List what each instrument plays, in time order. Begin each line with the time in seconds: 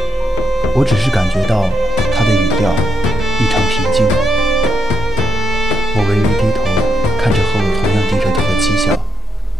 Already playing: violin C5
0.11 violin C5
0.37 frame drum
0.64 frame drum
0.91 violin D5, frame drum
1.34 violin D#5
1.44 violin D5, frame drum
1.52 violin C5
1.63 violin D5
1.71 oud C4, violin C5
1.97 oud D4, violin D5, riq, darbuka dum, frame drum
2.05 violin C5
2.11 oud D4, violin D5, darbuka ka
2.24 riq
2.50 oud A#3, violin A#4, riq, darbuka tek, frame drum
2.59 violin C5
2.66 oud A#3, violin A#4
2.77 riq, darbuka dum, frame drum
3.04 oud A3, violin A4, riq, darbuka dum, frame drum
3.12 violin A#4
3.18 oud A3, violin A4, darbuka ka
3.44 riq
3.57 riq, darbuka tek, frame drum
3.77 oud D4
3.84 oud C4, violin C5
3.97 riq
4.10 oud D4, violin D5, riq, frame drum, darbuka dum
4.24 darbuka ka
4.37 oud C4, riq
4.63 oud A#3, violin A#4, riq, darbuka tek, frame drum
4.90 riq, darbuka dum, frame drum
5.17 oud A3, violin A4, riq, darbuka dum, frame drum
5.31 darbuka ka
5.71 riq, darbuka tek, frame drum
5.99 oud G3, violin G4
6.11 riq
6.24 oud A#3, violin A#4, riq, frame drum, darbuka dum
6.38 oud C4, violin C5, darbuka ka
6.51 riq
6.66 oud D4, violin D5
6.77 oud C4, violin C5, riq, darbuka tek, frame drum
7.04 oud A#3, violin A#4, riq, frame drum, darbuka dum
7.30 oud A3, violin A4, riq, frame drum, darbuka dum
7.45 darbuka ka
7.59 oud G3, violin G4
7.65 oud F#3
7.72 oud G3, riq
7.84 oud A3, violin A4, riq, darbuka tek, frame drum
8.12 oud C4, violin C5
8.19 oud A#3
8.25 oud C4, riq
8.37 oud D4, violin D5, riq, frame drum, darbuka dum
8.78 riq, darbuka ka
8.91 oud C4, violin C5, riq, darbuka tek, frame drum